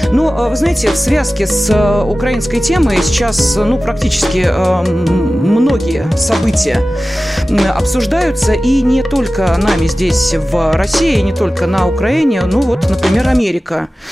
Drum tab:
HH |x-----------------------------------------x-----x-----------x-----------x-----------x-----------|x-----------------------------------------x-----x-----------x---x---x---x-----x-----x-----x-----|x-----------------------------------------x-----x-----------x-----------x-----------x-----------|x-----------------------------------------x-----x-----------x--x--x--x--x--x--x--x--o-----x-----|
CP |------------------------------------------------x-----------------------------------------------|------------------------------------------------------------------------x-----------------------|------------------------------------------------x-----------------------------------------------|------------------------------------------------------------------------x-----------------------|
SD |------------------------------------r-----------o-----------------------------------r-----------|------------------------------------r-----------------------------------o-----------r-----------|------------------------------------r-----------o-----------------------------------r-----------|------------------------------------r-----------------------------------o-----------------------|
BD |o-----------------------------------o-----------------------o-----------------------------------|o-----------------------------------------------------------o-----------------o-----------------|o-----------------------------------o-----------------------o-----------------------------------|o-----------------------------------o-----------------------o-----------------o-----o-----------|

HH |x-----------------------------------------x-----x-----------x-----------x-----------x-----------|x-----------------------------------------x-----x-----------x---x---x---x-----x-----x-----x-----|x-----------------------------------------x-----x-----------x-----------x-----------x-----------|x-----------------------------------------x-----x-----------x--x--x--x--x--x--x--x--o-----x-----|
CP |------------------------------------------------x-----------------------------------------------|------------------------------------------------------------------------x-----------------------|------------------------------------------------x-----------------------------------------------|------------------------------------------------------------------------x-----------------------|
SD |------------------------------------r-----------o-----------------------------------r-----------|------------------------------------r-----------------------------------o-----------r-----------|------------------------------------r-----------o-----------------------------------r-----------|------------------------------------r-----------------------------------o-----------------------|
BD |o-----------------------------------o-----------------------o-----------------------------------|o-----------------------------------------------------------o-----------------o-----------------|o-----------------------------------o-----------------------o-----------------------------------|o-----------------------------------o-----------------------o-----------------o-----o-----------|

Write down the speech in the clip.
Но, э, вы знаете, в связке с э, украинской темой сейчас, ну, практически э, многие события обсуждаются, и не только нами здесь в России, не только на Украине, ну, вот, например, Америка.